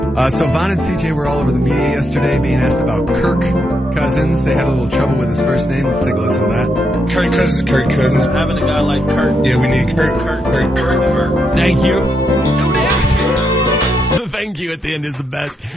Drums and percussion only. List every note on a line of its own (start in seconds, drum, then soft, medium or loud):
12.45 tambourine medium
12.74 tambourine medium
12.90 clap medium
12.90 tambourine medium
13.19 tambourine medium
13.36 tambourine medium
13.66 tambourine medium
13.81 clap medium
13.81 tambourine loud
14.12 tambourine medium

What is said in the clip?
Uh, so Von and CJ were all over the media yesterday being asked about Kirk Cousins. They had a little trouble with his first name. Let's take a listen to that. Kirk Cousins. Kirk Cousins. Having a guy like Kirk. Yeah, we need Kirk. Kirk. Kirk. Kirk. Kurt. Thank you. Dude, everything. the thank you at the end is the best.